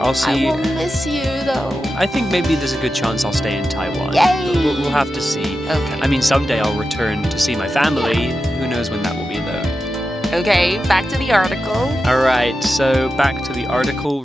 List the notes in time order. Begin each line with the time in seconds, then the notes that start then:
0.04 C2 C3 E3 G3 C4 E4 G4 C5 E5, closed hi-hat
0.21 closed hi-hat
0.34 C2 E5, closed hi-hat
0.51 closed hi-hat
0.64 C2, snare, closed hi-hat
0.81 closed hi-hat
0.94 C2, kick, closed hi-hat
1.11 closed hi-hat
1.24 C2, kick, snare, closed hi-hat
1.41 snare, closed hi-hat
1.54 C2, snare, closed hi-hat
1.71 snare, closed hi-hat
1.84 C2 G5, snare, closed hi-hat
2.01 closed hi-hat
2.13 C2 C4 E4 G4 C5, snare, open hi-hat
2.31 snare, closed hi-hat
2.43 C2 C3 D3 G3 C4 D4 E4 G4 C5 D5, kick, closed hi-hat, crash
2.61 closed hi-hat
2.74 D4 E4 G4 C5, closed hi-hat
3.04 C2, snare, closed hi-hat
3.34 C2 D4 D#4 G4 C5 E5, kick, closed hi-hat
3.41 E4
3.51 closed hi-hat
3.64 C2, kick, closed hi-hat
3.81 E3 D4 G4
3.94 C2 D5, closed hi-hat
4.10 E3 D4 G4
4.24 C2 C5, snare, closed hi-hat
4.54 D2 D3 A3 C4 D4 G4 A4 B4, kick, closed hi-hat
4.84 A4, closed hi-hat
5.01 closed hi-hat
5.14 D4 G4 A4 B4, closed hi-hat
5.44 D2, snare, closed hi-hat, tambourine
5.74 D2 D4 G4 A4 B5, kick, closed hi-hat
5.91 closed hi-hat
6.04 D2 C5, kick, closed hi-hat
6.21 D3 C4 A4
6.34 D2, kick, closed hi-hat
6.50 D3 C4 A4
6.64 D2 G5, snare, closed hi-hat, tambourine
6.94 D2 D3 C4 A4, closed hi-hat
7.23 E2 E3 G#3 B3 D4 E4 G#4 B4 D5, kick, closed hi-hat
7.41 closed hi-hat
7.53 D4 E4 G#4 B4, closed hi-hat
7.84 E2, snare, closed hi-hat, tambourine
8.13 E2 D4 E4 G#4 D5 E5, kick, closed hi-hat
8.30 closed hi-hat
8.44 E2, kick, closed hi-hat
8.61 E3 D4 G#4
8.74 E2 D5, closed hi-hat
8.91 E3 D4 G#4
9.04 E2 F#5, snare, closed hi-hat, tambourine
9.34 G#1 E3 D4 G#4 E5, closed hi-hat
9.64 A1 A2 E3 A3 C4 E4 A4 C5 D5, kick, closed hi-hat
9.81 closed hi-hat
9.94 C4 E4 A4 C5, closed hi-hat
10.24 A1, snare, closed hi-hat, tambourine
10.54 A1 C4 E4 A4 C5, kick, closed hi-hat
10.71 closed hi-hat
10.84 A1 C5, kick, closed hi-hat
11.00 E3 C4 A4
11.14 A1, kick, closed hi-hat
11.31 E3 C4 A4
11.44 A1 E5, snare, closed hi-hat
11.74 B1 E3 C4 A4, mid tom, open hi-hat
11.91 floor tom
12.04 C2 C3 E3 G3 D4 E4 G4 C5 A5, kick, crash
12.21 closed hi-hat
12.34 D4 E4 G4 D5, closed hi-hat
12.64 C2, snare, closed hi-hat, tambourine
12.94 C2 D4 E4 G4 C5 G5, kick, closed hi-hat
13.11 closed hi-hat
13.24 C2, kick, closed hi-hat
13.41 E3 D4 G4
13.54 C2 G5, closed hi-hat
13.71 E3 D4 G4
13.84 C2, snare, closed hi-hat, tambourine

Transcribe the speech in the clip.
I'll see. I will miss you though. I think maybe there's a good chance I'll stay in Taiwan. Yay! But we'll, we'll have to see. Okay. I mean, someday I'll return to see my family. Yeah. Who knows when that will be, though. Okay, back to the article. All right, so back to the article.